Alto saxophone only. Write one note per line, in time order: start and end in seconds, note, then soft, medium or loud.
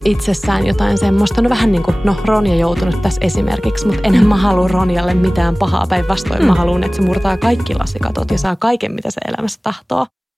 0.00 0.44 G#4 medium
0.74 1.34 A#4 loud
1.32 1.90 F#4 loud
1.90 2.44 F#4 loud
2.49 3.38 F#4 loud
3.36 4.23 A#4 loud
4.24 4.54 G#4 loud
4.53 5.12 F#4 loud
5.11 5.71 A#4 loud
5.98 6.28 B4 loud
6.27 6.55 G#4 loud
6.56 8.26 G#4 loud